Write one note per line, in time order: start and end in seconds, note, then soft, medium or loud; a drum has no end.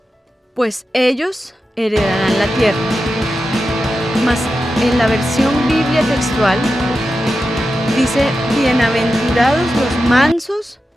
1.97 2.07 A1 medium
1.97 2.27 A2 medium
1.97 2.28 E3 loud
1.97 2.29 A3 loud
1.97 kick loud
1.97 crash medium
2.13 2.23 A1 medium
2.13 crash medium
2.28 2.38 A1 medium
2.28 2.43 A2 medium
2.28 2.44 E3 loud
2.28 2.42 A3 loud
2.28 snare loud
2.28 crash medium
2.43 2.54 A1 medium
2.43 2.57 A2 medium
2.43 2.59 E3 medium
2.43 2.59 A3 medium
2.43 kick medium
2.43 crash medium
2.59 2.69 A1 medium
2.59 2.90 A2 medium
2.59 2.91 E3 loud
2.59 2.91 A3 loud
2.59 kick medium
2.59 crash medium
2.74 2.86 A1 medium
2.74 crash medium
2.90 3.01 A1 medium
2.90 3.06 A2 medium
2.90 3.06 E3 medium
2.90 3.04 A3 loud
2.90 snare loud
2.90 crash medium
3.06 3.16 A1 medium
3.06 3.20 A2 medium
3.06 3.21 E3 medium
3.06 3.21 A3 medium
3.06 kick medium
3.06 crash medium
3.21 3.32 A1 medium
3.21 3.51 A2 medium
3.21 3.53 E3 loud
3.21 3.52 A3 loud
3.21 kick loud
3.21 crash medium
3.37 3.47 A1 medium
3.37 crash medium
3.52 3.62 A1 loud
3.52 3.68 A2 medium
3.52 3.68 E3 medium
3.52 3.66 A3 loud
3.52 snare loud
3.52 crash medium
3.68 3.78 A1 medium
3.68 3.82 A2 medium
3.68 3.82 E3 medium
3.68 3.83 A3 loud
3.68 kick medium
3.68 crash medium
3.83 3.94 A1 loud
3.83 4.13 A2 loud
3.83 4.13 E3 medium
3.83 4.14 A3 loud
3.83 kick loud
3.83 crash medium
3.98 4.08 A1 medium
3.98 crash medium
4.14 4.24 A1 medium
4.14 4.29 A2 medium
4.14 4.29 E3 medium
4.14 4.29 A3 loud
4.14 snare loud
4.14 crash medium
4.29 4.40 E1 medium
4.29 4.45 E2 medium
4.29 4.45 B2 loud
4.29 4.44 E3 loud
4.29 kick loud
4.29 crash medium
4.45 4.56 E1 medium
4.45 4.76 E2 medium
4.45 4.76 B2 medium
4.45 4.75 E3 medium
4.45 crash medium
4.61 4.71 E1 loud
4.61 crash medium
4.76 4.86 E1 loud
4.76 4.90 E2 medium
4.76 4.91 B2 medium
4.76 4.91 E3 loud
4.76 snare loud
4.76 crash medium
4.91 5.02 E1 medium
4.91 5.07 E2 medium
4.91 5.06 B2 medium
4.91 5.06 E3 loud
4.91 kick medium
4.91 crash medium
5.07 5.18 E1 medium
5.07 5.38 E2 medium
5.07 5.38 B2 loud
5.07 5.37 E3 loud
5.07 kick loud
5.07 crash medium
5.22 5.33 E1 medium
5.22 crash medium
5.38 5.48 E1 medium
5.38 5.53 E2 medium
5.38 5.54 B2 medium
5.38 5.54 E3 medium
5.38 snare loud
5.38 crash medium
5.54 5.65 A#1 loud
5.54 5.69 E2 medium
5.54 5.69 B2 medium
5.54 5.70 E3 medium
5.54 kick medium
5.54 crash medium
5.70 5.80 B1 loud
5.70 6.00 B2 medium
5.70 6.00 F#3 loud
5.70 6.01 B3 medium
5.70 kick loud
5.70 crash medium
5.84 5.95 B1 medium
5.84 crash medium
6.01 6.11 B1 loud
6.01 6.17 B2 medium
6.01 6.17 F#3 medium
6.01 6.16 B3 loud
6.01 snare loud
6.01 crash medium
6.16 6.27 B1 medium
6.16 6.32 B2 medium
6.16 6.32 F#3 medium
6.16 6.33 B3 medium
6.16 kick medium
6.16 crash medium
6.33 6.43 B1 medium
6.33 6.63 B2 loud
6.33 6.63 F#3 loud
6.33 6.64 B3 loud
6.33 kick loud
6.33 crash medium
6.48 6.58 B1 medium
6.48 crash medium
6.64 6.74 B1 medium
6.64 6.79 B2 medium
6.64 6.79 F#3 medium
6.64 6.78 B3 medium
6.64 snare loud
6.64 crash medium
6.79 6.96 B1 medium
6.79 6.94 B2 medium
6.79 6.94 F#3 medium
6.79 6.94 B3 medium
6.79 kick medium
6.79 crash medium
6.94 7.06 A1 medium
6.94 7.25 A2 medium
6.94 7.26 E3 loud
6.94 7.26 A3 loud
6.94 kick loud
6.94 crash medium
7.10 7.20 A1 medium
7.10 crash medium
7.25 7.36 A1 medium
7.25 7.41 A2 medium
7.25 7.41 E3 medium
7.25 7.39 A3 loud
7.25 snare loud
7.25 crash medium
7.41 7.52 A1 medium
7.41 7.55 A2 medium
7.41 7.56 E3 medium
7.41 7.56 A3 medium
7.41 kick medium
7.41 crash medium
7.56 7.68 A1 medium
7.56 7.86 A2 medium
7.56 7.88 E3 medium
7.56 7.88 A3 loud
7.56 kick loud
7.56 crash medium
7.73 7.83 A1 medium
7.73 crash medium
7.87 7.98 A1 medium
7.87 8.04 A2 medium
7.87 8.04 E3 medium
7.87 8.03 A3 medium
7.87 snare loud
7.87 crash medium
8.04 8.14 A1 medium
8.04 8.18 A2 medium
8.04 8.19 E3 medium
8.04 8.18 A3 medium
8.04 kick medium
8.04 crash medium
8.19 8.29 A1 loud
8.19 8.49 A2 medium
8.19 8.50 E3 medium
8.19 8.50 A3 medium
8.19 kick loud
8.19 crash medium
8.34 8.45 A1 loud
8.34 crash medium
8.50 8.61 A1 loud
8.50 8.66 A2 medium
8.50 8.66 E3 medium
8.50 8.64 A3 medium
8.50 snare loud
8.50 crash medium
8.66 8.76 A1 medium
8.66 8.80 A2 medium
8.66 8.81 E3 medium
8.66 8.81 A3 medium
8.66 kick medium
8.66 crash medium
8.81 8.92 A1 medium
8.81 9.10 A2 loud
8.81 9.11 E3 loud
8.81 9.12 A3 loud
8.81 kick medium
8.81 crash medium
8.97 9.08 A1 medium
8.97 crash medium
9.11 9.23 A1 medium
9.11 9.27 A2 medium
9.11 9.27 E3 medium
9.11 9.27 A3 medium
9.11 snare loud
9.11 crash medium
9.27 9.39 E1 medium
9.27 9.43 E2 medium
9.27 9.42 B2 loud
9.27 9.41 E3 loud
9.27 kick loud
9.27 crash medium
9.42 9.54 E1 medium
9.42 9.74 E2 medium
9.42 9.73 B2 medium
9.42 9.73 E3 loud
9.42 crash medium
9.60 9.70 E1 medium
9.60 crash medium
9.74 9.85 E1 medium
9.74 9.88 E2 medium
9.74 9.89 B2 medium
9.74 9.89 E3 medium
9.74 snare loud
9.74 crash medium
9.89 10.01 E1 medium
9.89 10.05 E2 medium
9.89 10.05 B2 medium
9.89 10.04 E3 medium
9.89 kick medium
9.89 crash medium
10.05 10.16 E1 medium
10.05 10.32 E2 medium
10.05 10.32 B2 loud
10.05 10.32 E3 loud
10.05 kick medium
10.05 crash medium
10.21 10.32 E1 loud
10.21 crash medium